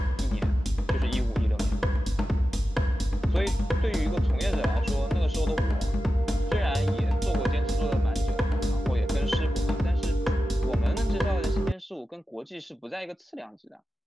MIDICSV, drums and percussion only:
0, 0, Header, 1, 2, 480
1, 0, Start_track
1, 0, Key_signature, -2, "minor"
1, 0, Tempo, 468750
1, 1393, Time_signature, 4, 2, 24, 8
1, 12003, End_track
2, 0, Start_track
2, 0, Title_t, "Drums"
2, 191, Note_on_c, 9, 61, 43
2, 193, Note_on_c, 9, 46, 93
2, 293, Note_off_c, 9, 61, 0
2, 295, Note_off_c, 9, 46, 0
2, 320, Note_on_c, 9, 64, 93
2, 422, Note_off_c, 9, 64, 0
2, 432, Note_on_c, 9, 36, 113
2, 432, Note_on_c, 9, 61, 80
2, 535, Note_off_c, 9, 36, 0
2, 535, Note_off_c, 9, 61, 0
2, 673, Note_on_c, 9, 46, 91
2, 775, Note_off_c, 9, 46, 0
2, 801, Note_on_c, 9, 61, 46
2, 903, Note_off_c, 9, 61, 0
2, 911, Note_on_c, 9, 56, 65
2, 912, Note_on_c, 9, 36, 121
2, 912, Note_on_c, 9, 37, 89
2, 1014, Note_off_c, 9, 56, 0
2, 1015, Note_off_c, 9, 36, 0
2, 1015, Note_off_c, 9, 37, 0
2, 1041, Note_on_c, 9, 61, 77
2, 1143, Note_off_c, 9, 61, 0
2, 1151, Note_on_c, 9, 64, 87
2, 1153, Note_on_c, 9, 46, 91
2, 1254, Note_off_c, 9, 64, 0
2, 1255, Note_off_c, 9, 46, 0
2, 1392, Note_on_c, 9, 36, 119
2, 1392, Note_on_c, 9, 61, 46
2, 1494, Note_off_c, 9, 61, 0
2, 1495, Note_off_c, 9, 36, 0
2, 1632, Note_on_c, 9, 46, 90
2, 1632, Note_on_c, 9, 61, 83
2, 1734, Note_off_c, 9, 61, 0
2, 1735, Note_off_c, 9, 46, 0
2, 1760, Note_on_c, 9, 64, 83
2, 1862, Note_off_c, 9, 64, 0
2, 1872, Note_on_c, 9, 36, 122
2, 1872, Note_on_c, 9, 37, 94
2, 1974, Note_off_c, 9, 37, 0
2, 1975, Note_off_c, 9, 36, 0
2, 2000, Note_on_c, 9, 61, 45
2, 2102, Note_off_c, 9, 61, 0
2, 2113, Note_on_c, 9, 46, 92
2, 2215, Note_off_c, 9, 46, 0
2, 2242, Note_on_c, 9, 56, 62
2, 2242, Note_on_c, 9, 61, 76
2, 2242, Note_on_c, 9, 64, 92
2, 2344, Note_off_c, 9, 56, 0
2, 2344, Note_off_c, 9, 61, 0
2, 2344, Note_off_c, 9, 64, 0
2, 2352, Note_on_c, 9, 36, 118
2, 2455, Note_off_c, 9, 36, 0
2, 2592, Note_on_c, 9, 61, 45
2, 2593, Note_on_c, 9, 46, 91
2, 2694, Note_off_c, 9, 61, 0
2, 2695, Note_off_c, 9, 46, 0
2, 2832, Note_on_c, 9, 37, 95
2, 2832, Note_on_c, 9, 61, 84
2, 2833, Note_on_c, 9, 36, 124
2, 2934, Note_off_c, 9, 61, 0
2, 2935, Note_off_c, 9, 36, 0
2, 2935, Note_off_c, 9, 37, 0
2, 3072, Note_on_c, 9, 46, 93
2, 3175, Note_off_c, 9, 46, 0
2, 3202, Note_on_c, 9, 61, 44
2, 3304, Note_off_c, 9, 61, 0
2, 3313, Note_on_c, 9, 36, 126
2, 3415, Note_off_c, 9, 36, 0
2, 3441, Note_on_c, 9, 61, 83
2, 3543, Note_off_c, 9, 61, 0
2, 3552, Note_on_c, 9, 56, 63
2, 3553, Note_on_c, 9, 46, 97
2, 3655, Note_off_c, 9, 46, 0
2, 3655, Note_off_c, 9, 56, 0
2, 3680, Note_on_c, 9, 64, 80
2, 3782, Note_off_c, 9, 64, 0
2, 3791, Note_on_c, 9, 61, 45
2, 3793, Note_on_c, 9, 36, 126
2, 3793, Note_on_c, 9, 37, 90
2, 3894, Note_off_c, 9, 61, 0
2, 3895, Note_off_c, 9, 36, 0
2, 3896, Note_off_c, 9, 37, 0
2, 4032, Note_on_c, 9, 61, 80
2, 4033, Note_on_c, 9, 46, 94
2, 4134, Note_off_c, 9, 61, 0
2, 4136, Note_off_c, 9, 46, 0
2, 4161, Note_on_c, 9, 64, 90
2, 4263, Note_off_c, 9, 64, 0
2, 4273, Note_on_c, 9, 36, 124
2, 4375, Note_off_c, 9, 36, 0
2, 4401, Note_on_c, 9, 61, 47
2, 4504, Note_off_c, 9, 61, 0
2, 4513, Note_on_c, 9, 46, 93
2, 4616, Note_off_c, 9, 46, 0
2, 4639, Note_on_c, 9, 61, 82
2, 4742, Note_off_c, 9, 61, 0
2, 4752, Note_on_c, 9, 37, 92
2, 4753, Note_on_c, 9, 36, 126
2, 4854, Note_off_c, 9, 37, 0
2, 4855, Note_off_c, 9, 36, 0
2, 4880, Note_on_c, 9, 56, 66
2, 4983, Note_off_c, 9, 56, 0
2, 4992, Note_on_c, 9, 46, 100
2, 4992, Note_on_c, 9, 61, 46
2, 4992, Note_on_c, 9, 64, 86
2, 5095, Note_off_c, 9, 46, 0
2, 5095, Note_off_c, 9, 61, 0
2, 5095, Note_off_c, 9, 64, 0
2, 5231, Note_on_c, 9, 61, 79
2, 5233, Note_on_c, 9, 36, 121
2, 5333, Note_off_c, 9, 61, 0
2, 5335, Note_off_c, 9, 36, 0
2, 5473, Note_on_c, 9, 46, 94
2, 5575, Note_off_c, 9, 46, 0
2, 5600, Note_on_c, 9, 61, 45
2, 5600, Note_on_c, 9, 64, 77
2, 5702, Note_off_c, 9, 61, 0
2, 5702, Note_off_c, 9, 64, 0
2, 5712, Note_on_c, 9, 37, 89
2, 5713, Note_on_c, 9, 36, 124
2, 5814, Note_off_c, 9, 37, 0
2, 5815, Note_off_c, 9, 36, 0
2, 5840, Note_on_c, 9, 61, 80
2, 5942, Note_off_c, 9, 61, 0
2, 5952, Note_on_c, 9, 46, 90
2, 6055, Note_off_c, 9, 46, 0
2, 6082, Note_on_c, 9, 64, 86
2, 6184, Note_off_c, 9, 64, 0
2, 6193, Note_on_c, 9, 36, 118
2, 6193, Note_on_c, 9, 56, 64
2, 6193, Note_on_c, 9, 61, 46
2, 6295, Note_off_c, 9, 36, 0
2, 6296, Note_off_c, 9, 56, 0
2, 6296, Note_off_c, 9, 61, 0
2, 6431, Note_on_c, 9, 61, 79
2, 6433, Note_on_c, 9, 46, 91
2, 6533, Note_off_c, 9, 61, 0
2, 6535, Note_off_c, 9, 46, 0
2, 6673, Note_on_c, 9, 36, 121
2, 6673, Note_on_c, 9, 37, 89
2, 6775, Note_off_c, 9, 36, 0
2, 6776, Note_off_c, 9, 37, 0
2, 6801, Note_on_c, 9, 61, 47
2, 6904, Note_off_c, 9, 61, 0
2, 6913, Note_on_c, 9, 46, 93
2, 7016, Note_off_c, 9, 46, 0
2, 7042, Note_on_c, 9, 61, 79
2, 7144, Note_off_c, 9, 61, 0
2, 7153, Note_on_c, 9, 36, 115
2, 7255, Note_off_c, 9, 36, 0
2, 7283, Note_on_c, 9, 56, 69
2, 7283, Note_on_c, 9, 61, 45
2, 7385, Note_off_c, 9, 56, 0
2, 7385, Note_off_c, 9, 61, 0
2, 7393, Note_on_c, 9, 46, 93
2, 7495, Note_off_c, 9, 46, 0
2, 7522, Note_on_c, 9, 61, 77
2, 7522, Note_on_c, 9, 64, 74
2, 7625, Note_off_c, 9, 61, 0
2, 7625, Note_off_c, 9, 64, 0
2, 7632, Note_on_c, 9, 37, 85
2, 7633, Note_on_c, 9, 36, 118
2, 7734, Note_off_c, 9, 37, 0
2, 7735, Note_off_c, 9, 36, 0
2, 7872, Note_on_c, 9, 46, 91
2, 7873, Note_on_c, 9, 61, 41
2, 7975, Note_off_c, 9, 46, 0
2, 7975, Note_off_c, 9, 61, 0
2, 8001, Note_on_c, 9, 64, 84
2, 8104, Note_off_c, 9, 64, 0
2, 8112, Note_on_c, 9, 61, 76
2, 8113, Note_on_c, 9, 36, 119
2, 8214, Note_off_c, 9, 61, 0
2, 8215, Note_off_c, 9, 36, 0
2, 8352, Note_on_c, 9, 46, 89
2, 8454, Note_off_c, 9, 46, 0
2, 8481, Note_on_c, 9, 61, 46
2, 8583, Note_off_c, 9, 61, 0
2, 8591, Note_on_c, 9, 37, 88
2, 8592, Note_on_c, 9, 56, 63
2, 8593, Note_on_c, 9, 36, 118
2, 8694, Note_off_c, 9, 37, 0
2, 8695, Note_off_c, 9, 36, 0
2, 8695, Note_off_c, 9, 56, 0
2, 8722, Note_on_c, 9, 61, 82
2, 8824, Note_off_c, 9, 61, 0
2, 8831, Note_on_c, 9, 46, 94
2, 8832, Note_on_c, 9, 64, 80
2, 8933, Note_off_c, 9, 46, 0
2, 8934, Note_off_c, 9, 64, 0
2, 9072, Note_on_c, 9, 36, 109
2, 9072, Note_on_c, 9, 61, 43
2, 9175, Note_off_c, 9, 36, 0
2, 9175, Note_off_c, 9, 61, 0
2, 9311, Note_on_c, 9, 46, 86
2, 9312, Note_on_c, 9, 61, 76
2, 9413, Note_off_c, 9, 46, 0
2, 9415, Note_off_c, 9, 61, 0
2, 9441, Note_on_c, 9, 64, 74
2, 9543, Note_off_c, 9, 64, 0
2, 9550, Note_on_c, 9, 37, 85
2, 9552, Note_on_c, 9, 36, 114
2, 9653, Note_off_c, 9, 37, 0
2, 9655, Note_off_c, 9, 36, 0
2, 9681, Note_on_c, 9, 61, 44
2, 9784, Note_off_c, 9, 61, 0
2, 9790, Note_on_c, 9, 46, 86
2, 9893, Note_off_c, 9, 46, 0
2, 9922, Note_on_c, 9, 56, 66
2, 9922, Note_on_c, 9, 61, 75
2, 9922, Note_on_c, 9, 64, 85
2, 10025, Note_off_c, 9, 56, 0
2, 10025, Note_off_c, 9, 61, 0
2, 10025, Note_off_c, 9, 64, 0
2, 10032, Note_on_c, 9, 36, 113
2, 10135, Note_off_c, 9, 36, 0
2, 10270, Note_on_c, 9, 46, 87
2, 10272, Note_on_c, 9, 61, 43
2, 10373, Note_off_c, 9, 46, 0
2, 10375, Note_off_c, 9, 61, 0
2, 10511, Note_on_c, 9, 37, 83
2, 10512, Note_on_c, 9, 36, 114
2, 10512, Note_on_c, 9, 61, 77
2, 10614, Note_off_c, 9, 36, 0
2, 10614, Note_off_c, 9, 37, 0
2, 10614, Note_off_c, 9, 61, 0
2, 10752, Note_on_c, 9, 46, 89
2, 10854, Note_off_c, 9, 46, 0
2, 10882, Note_on_c, 9, 61, 42
2, 10984, Note_off_c, 9, 61, 0
2, 10992, Note_on_c, 9, 36, 112
2, 11095, Note_off_c, 9, 36, 0
2, 11122, Note_on_c, 9, 61, 75
2, 11225, Note_off_c, 9, 61, 0
2, 11232, Note_on_c, 9, 46, 84
2, 11232, Note_on_c, 9, 56, 71
2, 11334, Note_off_c, 9, 46, 0
2, 11335, Note_off_c, 9, 56, 0
2, 11362, Note_on_c, 9, 64, 76
2, 11464, Note_off_c, 9, 64, 0
2, 11472, Note_on_c, 9, 36, 113
2, 11472, Note_on_c, 9, 37, 90
2, 11473, Note_on_c, 9, 61, 41
2, 11574, Note_off_c, 9, 36, 0
2, 11574, Note_off_c, 9, 37, 0
2, 11575, Note_off_c, 9, 61, 0
2, 11712, Note_on_c, 9, 46, 87
2, 11713, Note_on_c, 9, 61, 70
2, 11815, Note_off_c, 9, 46, 0
2, 11816, Note_off_c, 9, 61, 0
2, 11842, Note_on_c, 9, 64, 90
2, 11944, Note_off_c, 9, 64, 0
2, 11952, Note_on_c, 9, 36, 110
2, 12003, Note_off_c, 9, 36, 0
2, 12003, End_track
0, 0, End_of_file